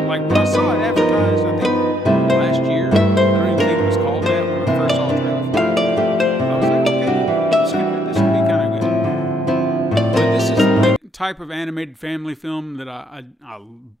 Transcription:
Already playing: D#3 C4 G4 A#4
0.30 G2 F3 B3 D#4
0.35 D#5
0.53 F3 B3 D#4 B4
0.96 F3 B3 D#4 A#4
1.17 G2
1.61 F3 B3 D#4 B4
2.05 C3 G3 A3 E4
2.30 C5
2.91 G2 G3 A3 E4
2.96 E5
3.17 C5
3.58 F3 A#3 D4 A#4
3.79 G2
4.22 F3 A#3 D4
4.26 C5
4.67 C3 E3 A#3 D4
4.89 D5
5.09 E3 A#3 D4
5.54 F3 A3 E4 G4 F5
5.77 D5
5.97 A3 E4 G4
6.20 C5
6.39 C3
6.62 A3 E4 G4
6.86 D5
7.07 G3 D4 F#4
7.28 E3
7.53 E5
7.72 G3 D4 F#4
8.15 A2 G3 C#4 E4
8.81 F3 C4 E4
9.04 D3
9.47 F3 C4 E4
9.91 A2
9.97 D5
10.13 F3 C4 E4 A#4
10.39 G4
10.57 G3 C4 D#4 A#4
10.76 A2
10.83 C5

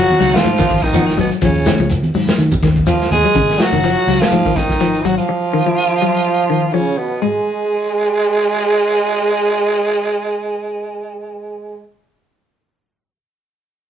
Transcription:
Already playing: F3 F#3 F#4
0.09 muted clean electric guitar stroke, high conga
0.19 C#2 F#3 B3 D#4 F#4, open hi-hat, claves, shekere
0.33 F3 F4, snare, closed hi-hat, high conga, shekere
0.42 G#2 F3, muted clean electric guitar stroke, closed hi-hat, shekere
0.57 D#3 F#3 B3 D#4, kick, closed hi-hat, high conga, shekere
0.68 G#1, muted clean electric guitar stroke, kick, closed hi-hat, claves
0.81 D#3 D#4, muted clean electric guitar stroke, kick, snare, shekere
0.92 F3 F#3 B3 D#4 F#4, closed hi-hat, high conga, shekere
1.06 muted clean electric guitar stroke, snare, closed hi-hat, claves
1.17 G#1 B2 F#3 B3, muted clean electric guitar stroke, closed hi-hat, high conga, low conga, shekere
1.31 muted clean electric guitar stroke, closed hi-hat, shekere
1.42 D#2 C#3 F3 C#4, kick, closed hi-hat, high conga, low conga, shekere
1.55 closed hi-hat
1.65 D#3, snare, closed hi-hat, high conga, shekere
1.79 C#2 F3, closed hi-hat, shekere
1.89 closed hi-hat, high conga, shekere
2.03 closed hi-hat, high conga
2.14 G#2 F#3, open hi-hat, shekere
2.27 snare, closed hi-hat, low conga, shekere
2.38 D#3, closed hi-hat, high conga, shekere
2.52 kick, high conga, shekere
2.62 D#2 D#3, kick, snare, closed hi-hat
2.76 kick, closed hi-hat, shekere
2.87 F3 F4, closed hi-hat, high conga, shekere
3.01 snare
3.11 D#2 G#3 G#4, closed hi-hat, high conga, low conga, shekere
3.24 F#3, closed hi-hat, shekere
3.34 G#1 C#3, kick, closed hi-hat
3.50 snare
3.59 F#3 F#4, snare, closed hi-hat
3.72 F#1 D#3, closed hi-hat
3.83 F3, closed hi-hat
4.07 C#2 F#3, open hi-hat
4.21 F3 F4, snare, closed hi-hat
4.31 G#2 F3, closed hi-hat
4.45 D#3, kick, closed hi-hat
4.56 G#1 D#3 D#4, kick, snare, closed hi-hat
4.70 kick, snare
4.80 F3, closed hi-hat
4.94 closed hi-hat
5.04 G#1 F#3 F#4, closed hi-hat
5.18 F3 F4, closed hi-hat
5.29 muted clean electric guitar stroke
5.53 D#3
5.66 F3
6.02 F#3
6.50 D#3
6.73 C#3 F3 C#4
6.98 B2 B3
7.21 G#2 G#3

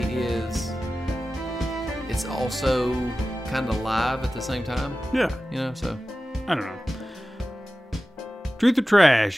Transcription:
Already playing: A3 C4 F4 A4 C5 F5 C6
0.03 F1 F3 A3 C4 F4 A4, kick, closed hi-hat
0.15 G3 C4 F4 C5
0.21 A3
0.29 E1 C4 F4 A4, closed hi-hat, floor tom
0.55 F1, kick, snare, closed hi-hat
0.67 A3 C4 F4 A4
0.81 F1 C4 F4 A4, closed hi-hat, floor tom
1.07 A1 A2 E3 G3 A3 C4 E4 G4 A4 C5 G5, kick, closed hi-hat
1.34 E4, closed hi-hat, floor tom
1.47 A3 E4 G4 D5
1.60 A1 G3 C4 E4 A4, kick, snare, closed hi-hat
1.86 A1 G3 A3 C4 D4 E4 G4 A4 C5, closed hi-hat, floor tom
2.00 C4
2.12 A1 A2 E3 G3 A3 C4 E4 A4, kick, closed hi-hat
2.27 A3 E4 G4 D5
2.39 G1 G3 C4 E4 A4, closed hi-hat
2.53 D4
2.66 A1 C4, kick, snare, closed hi-hat
2.79 A3 E4 G4 D5
2.93 A1, closed hi-hat, floor tom
3.06 C4
3.18 A1 A2 E3 G3 A3 C4 E4 G4 A4 C5, kick, closed hi-hat
3.45 A3, closed hi-hat, floor tom
3.57 A3 E4 G4 C5
3.71 A1 G3 C4 E4 A4, kick, snare, closed hi-hat
3.97 A1 A3 E4 G4 C5, closed hi-hat, floor tom
4.23 A1 A2 E3 G3 C4 E4 A4, kick, closed hi-hat
4.37 A3 E4 G4 C5
4.50 G1 G3 C4 E4 A4 A5, closed hi-hat, floor tom
4.76 A1, kick, snare, closed hi-hat
4.90 A3 E4 G4 B4
5.03 A1 G3 C4 E4 A4, closed hi-hat, floor tom
5.28 A2 E3 A3 C4 E4 C5, kick, closed hi-hat
5.56 closed hi-hat
5.82 A3, kick, snare, closed hi-hat
6.07 A3 C4 E4 C5, closed hi-hat
6.35 kick, closed hi-hat
6.60 A3 B3 C4 E4 C5, closed hi-hat
6.87 A3, kick, snare, closed hi-hat
6.99 A3 C4 E4 C5
7.15 G3, closed hi-hat
7.39 A3 F4 G4 C5, kick, closed hi-hat
7.66 closed hi-hat
7.93 kick, snare, closed hi-hat
8.17 A3 F4 G4 C5, closed hi-hat
8.45 kick, closed hi-hat

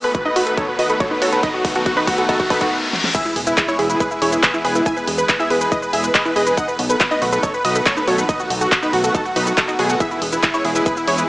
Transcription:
Already playing: riser
0.04 D#3 A3 B3 F#4 A4 B4, open hi-hat
0.15 F#4 B4, kick, closed hi-hat
0.25 D#3 A3 B3 D#4 F#4 B4 D#5
0.36 F#4 B4, open hi-hat
0.47 D#3 A3 B3 F#4 A4 B4, closed hi-hat
0.57 D#4 A4 C#5, kick, closed hi-hat
0.68 B4
0.79 D#3 A3 B3 F#4 B4 D#5, open hi-hat
0.90 A4 B4, closed hi-hat
1.00 D#3 A3 B3 F#4 A4 C#5, kick, closed hi-hat
1.11 D#4 B4
1.22 D#3 A3 B3 F#4 A4 C#5, open hi-hat
1.32 A4 B4, closed hi-hat
1.43 D#3 A3 B3 D#4 F#4 B4 D#5, kick, closed hi-hat
1.54 F#4
1.65 F#4, kick, open hi-hat
1.75 D#3 A3 B3 F#4 A4, closed hi-hat
1.86 F#4, kick, closed hi-hat
1.97 D#3 A3 B3 D#4 F#4 B4
2.07 F#4, kick, open hi-hat
2.18 D#3 A3 B3 F#4 A4, closed hi-hat
2.29 D#4 F#4 A4, kick, closed hi-hat, reverse cymbal
2.40 F#4, kick
2.50 D#3 A3 B3 D#4 F#4 A4 B4, kick, open hi-hat
2.61 F#4, kick, closed hi-hat
2.93 snare
3.04 snare
3.15 E3 G#3 B3 E4 G#4 E5, kick, closed hi-hat, crash, impact, shaker
3.25 E4, shaker
3.36 E1 G#4, open hi-hat
3.47 E3 G#3 B3 E4 G#4 B4, closed hi-hat, shaker
3.57 E4 G#4, kick, clap, closed hi-hat, shaker
3.68 E3 G#3 B3 E4 G#4 C#5, shaker
3.79 E1 E4 G#4, open hi-hat
3.90 E3 G#3 B3 E4 G#4 B4, closed hi-hat, shaker
4.00 E4 G#4 B4, kick, closed hi-hat, shaker
4.11 E4, shaker
4.22 E1 E3 G#3 B3 E4 G#4 C#5, open hi-hat
4.32 E4 B4, closed hi-hat, shaker
4.43 E3 G#3 B3 G#4 B4, kick, clap, closed hi-hat, shaker
4.54 E4, shaker
4.64 E1 E3 G#3 B3 G#4 B4, open hi-hat
4.75 E4 B4, closed hi-hat, shaker
4.86 E3 G#3 B3 E4 G#4 E5 G#5, kick, closed hi-hat, shaker
4.97 B4, shaker
5.07 E1 G#4, open hi-hat
5.18 E3 G#3 B3 G#4 B4, closed hi-hat, shaker
5.29 G#4 B4, kick, clap, closed hi-hat, shaker
5.39 E3 G#3 B3 E4 G#4 E5, shaker
5.50 E1 G#4 B4, open hi-hat
5.61 E3 G#3 B3 G#4 B4, closed hi-hat, shaker
5.72 E4 B4 D#5, kick, closed hi-hat, shaker
5.82 B4, shaker
5.93 E1 E3 G#3 B3 G#4 E5, open hi-hat
6.04 B4, closed hi-hat, shaker
6.14 E3 G#3 B3 G#4 B4 D#5, kick, clap, closed hi-hat, shaker
6.25 E4 B4, shaker
6.36 E1 E3 G#3 B3 G#4 B4 D#5, open hi-hat
6.47 B4, closed hi-hat, shaker
6.57 D#3 A3 B3 D#4 F#4 D#5 F#5, kick, closed hi-hat, shaker
6.68 B4, shaker
6.79 B1 F#4, open hi-hat
6.90 D#3 A3 B3 F#4 A4 B4, closed hi-hat, shaker
7.00 F#4 B4, kick, clap, closed hi-hat, shaker
7.11 D#3 A3 B3 D#4 F#4 B4 D#5, shaker
7.22 B1 F#4 B4, open hi-hat
7.32 D#3 A3 B3 F#4 A4 B4, closed hi-hat, shaker
7.43 D#4 A4 C#5, kick, closed hi-hat, shaker
7.54 B4, shaker
7.65 B1 D#3 A3 B3 F#4 B4 D#5, open hi-hat
7.75 A4 B4, closed hi-hat, shaker
7.86 D#3 A3 B3 F#4 A4 C#5, kick, clap, closed hi-hat, shaker
7.97 D#4 B4, shaker
8.07 B1 D#3 A3 B3 F#4 A4 C#5, open hi-hat
8.18 A4 B4, closed hi-hat, shaker
8.29 D#3 A3 B3 D#4 F#4 B4 D#5, kick, closed hi-hat, shaker
8.40 F#4, shaker
8.50 B1 F#4, open hi-hat
8.61 D#3 A3 B3 F#4 A4, closed hi-hat, shaker
8.72 F#4, kick, clap, closed hi-hat, shaker
8.82 D#3 A3 B3 D#4 F#4 B4, shaker
8.93 B1 F#4, open hi-hat
9.04 D#3 A3 B3 F#4 A4, closed hi-hat, shaker
9.15 D#4 F#4 A4, kick, closed hi-hat, shaker
9.25 F#4, shaker
9.36 B1 D#3 A3 B3 D#4 F#4 B4, open hi-hat
9.47 F#4 A4, closed hi-hat, shaker
9.57 D#3 A3 B3 F#4 A4, kick, clap, closed hi-hat, shaker
9.68 D#4 F#4, clap, shaker
9.79 B1 D#3 A3 B3 F#4 G#4, open hi-hat
9.90 F#4 A4, closed hi-hat, shaker
10.00 E3 G#3 B3 E4 G#4 E5, kick, closed hi-hat, shaker
10.11 E4, shaker
10.22 E1 G#4, open hi-hat
10.32 E3 G#3 B3 E4 G#4 B4, closed hi-hat, shaker
10.43 E4 G#4, kick, clap, closed hi-hat, shaker
10.54 E3 G#3 B3 E4 G#4 C#5, shaker
10.64 E1 E4 G#4, open hi-hat
10.75 E3 G#3 B3 E4 G#4 B4, closed hi-hat, shaker
10.86 E4 G#4 B4, kick, closed hi-hat, shaker
10.97 E4, shaker
11.07 E1 E3 G#3 B3 E4 G#4 C#5, open hi-hat
11.18 E4 B4, closed hi-hat, shaker

